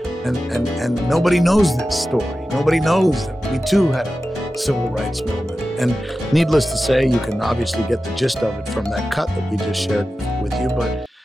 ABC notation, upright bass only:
X:1
M:3/4
L:1/8
Q:"Swing" 1/4=195
K:Bdor
V:1 name="Upright bass" clef=bass
E,,6 | B,,,2 C,,2 ^D,,2 | E,,2 C,,2 B,,,2 | A,,,2 =G,,,2 F,,,2 |
E,,,6 | B,,,4 E,,2 | A,,,2 =G,,,2 A,,,2 | ^A,,,6 |
E,,6 | C,,6 | F,,6 | B,,,6 |]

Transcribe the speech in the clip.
and and and nobody knows this story. Nobody knows that we too had a civil rights moment. And needless to say, you can obviously get the gist of it from that cut that we just shared with you. But